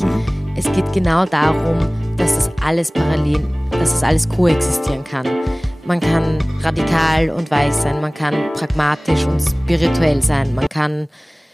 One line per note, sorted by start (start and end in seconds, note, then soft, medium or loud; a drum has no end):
0.00 0.23 A1 loud
0.00 0.13 D4 medium
0.00 0.13 E4 medium
0.00 0.13 G4 medium
0.00 0.13 A4 loud
0.11 closed hi-hat soft
0.27 0.61 G1 medium
0.27 kick loud
0.27 cross-stick loud
0.27 closed hi-hat medium
0.65 1.00 G1 medium
0.65 0.79 D4 medium
0.65 0.89 D4 medium
0.65 0.90 E4 medium
0.65 0.79 G4 medium
0.65 0.90 G4 medium
0.65 0.80 A4 medium
0.65 0.90 A4 medium
0.65 closed hi-hat medium
0.88 closed hi-hat soft
1.04 kick loud
1.04 closed hi-hat medium
1.26 muted clean electric guitar stroke soft
1.26 closed hi-hat medium
1.42 1.77 A1 medium
1.42 1.62 D4 loud
1.42 1.56 D4 medium
1.42 1.62 E4 medium
1.42 1.63 G4 medium
1.42 1.56 G4 medium
1.42 1.63 A4 loud
1.42 1.56 A4 medium
1.42 closed hi-hat medium
1.64 1.83 D4 medium
1.64 1.83 E4 medium
1.64 1.84 G4 medium
1.64 1.84 A4 medium
1.64 closed hi-hat soft
1.80 2.48 A1 medium
1.80 kick loud
1.80 cross-stick loud
1.80 closed hi-hat medium
2.03 2.09 G4 soft
2.03 2.09 A4 soft
2.03 closed hi-hat soft
2.18 2.43 D4 medium
2.18 2.33 D4 medium
2.18 2.43 E4 medium
2.18 2.43 G4 medium
2.18 2.33 G4 medium
2.18 2.43 A4 medium
2.18 2.33 A4 medium
2.18 closed hi-hat medium
2.41 kick loud
2.58 kick loud
2.58 closed hi-hat medium
2.95 3.30 D2 loud
2.95 3.19 C4 medium
2.95 3.09 C4 medium
2.95 3.20 D4 medium
2.95 3.20 F4 medium
2.95 3.09 F4 medium
2.95 3.20 A4 loud
2.95 3.10 A4 medium
2.95 closed hi-hat medium
3.18 closed hi-hat soft
3.34 3.68 C2 medium
3.34 kick loud
3.34 cross-stick loud
3.34 closed hi-hat medium
3.71 4.07 A#1 medium
3.71 3.96 C4 medium
3.71 3.86 C4 medium
3.71 3.96 D4 medium
3.71 3.96 F4 medium
3.71 3.86 F4 medium
3.71 3.96 A4 loud
3.71 3.87 A4 medium
3.71 closed hi-hat medium
3.95 closed hi-hat soft
4.11 4.45 A1 medium
4.11 kick loud
4.11 closed hi-hat medium
4.32 muted clean electric guitar stroke soft
4.32 closed hi-hat medium
4.48 4.69 C2 medium
4.48 4.69 C4 loud
4.48 4.63 C4 medium
4.48 4.69 D4 medium
4.48 4.69 F4 medium
4.48 4.63 F4 medium
4.48 4.70 A4 loud
4.48 4.63 A4 medium
4.48 closed hi-hat medium
4.70 4.90 C4 medium
4.70 4.90 D4 medium
4.70 4.90 F4 medium
4.70 4.90 A4 medium
4.70 closed hi-hat medium
4.86 kick medium
4.86 cross-stick loud
4.86 closed hi-hat medium
5.09 5.16 F4 soft
5.09 5.16 A4 soft
5.09 closed hi-hat soft
5.25 5.39 C4 medium
5.25 5.49 C4 medium
5.25 5.50 D4 medium
5.25 5.39 F4 medium
5.25 5.50 F4 medium
5.25 5.39 A4 medium
5.25 5.50 A4 loud
5.25 closed hi-hat medium
5.47 kick loud
5.64 kick loud
5.64 closed hi-hat medium
6.02 6.36 A1 loud
6.02 6.16 A3 medium
6.02 6.26 D4 medium
6.02 6.16 D4 medium
6.02 6.26 E4 medium
6.02 6.26 G4 medium
6.02 6.16 G4 medium
6.02 6.27 A4 medium
6.02 closed hi-hat medium
6.24 closed hi-hat soft
6.40 6.74 G1 medium
6.40 kick loud
6.40 cross-stick loud
6.40 closed hi-hat medium
6.78 7.13 G1 medium
6.78 6.92 A3 medium
6.78 7.03 D4 medium
6.78 6.93 D4 medium
6.78 7.03 E4 medium
6.78 7.03 G4 medium
6.78 6.93 G4 medium
6.78 7.03 A4 medium
6.78 closed hi-hat medium
7.01 closed hi-hat soft
7.16 kick loud
7.16 closed hi-hat medium
7.39 muted clean electric guitar stroke soft
7.39 closed hi-hat medium
7.54 7.90 A1 medium
7.54 7.69 A3 medium
7.54 7.75 D4 medium
7.54 7.69 D4 medium
7.54 7.76 E4 medium
7.54 7.76 G4 medium
7.54 7.70 G4 medium
7.54 7.76 A4 loud
7.54 closed hi-hat medium
7.77 7.96 D4 medium
7.77 7.96 E4 medium
7.77 7.97 G4 medium
7.77 7.97 A4 medium
7.77 cross-stick medium
7.77 closed hi-hat soft
8.16 8.22 G4 soft
8.16 8.22 A4 soft
8.31 8.46 A3 medium
8.31 8.56 D4 medium
8.31 8.46 D4 medium
8.31 8.56 E4 medium
8.31 8.56 G4 medium
8.31 8.46 G4 medium
8.31 8.56 A4 medium
8.70 kick loud
8.70 crash medium
9.08 9.43 D2 loud
9.08 9.32 C4 medium
9.08 9.22 C4 medium
9.08 9.32 D4 medium
9.08 9.22 F4 medium
9.08 9.33 F4 medium
9.08 9.22 A4 loud
9.08 9.33 A4 medium
9.08 closed hi-hat medium
9.30 closed hi-hat soft
9.46 9.80 C2 medium
9.46 kick loud
9.46 cross-stick loud
9.46 closed hi-hat medium
9.69 muted clean electric guitar stroke soft
9.84 10.19 A#1 medium
9.84 10.09 C4 medium
9.84 9.98 C4 medium
9.84 10.09 D4 medium
9.84 10.06 F4 medium
9.84 9.99 F4 medium
9.84 10.05 A4 loud
9.84 9.99 A4 medium
9.84 closed hi-hat medium
10.07 10.14 F4 soft
10.07 10.13 A4 soft
10.07 closed hi-hat soft
10.23 10.57 A1 medium
10.23 kick loud
10.23 closed hi-hat medium
10.45 closed hi-hat medium
10.61 10.67 C2 medium
10.61 10.67 C4 medium
10.61 10.67 D4 medium
10.61 10.67 F4 medium
10.61 10.67 A4 loud
10.61 10.67 A4 medium
10.61 closed hi-hat medium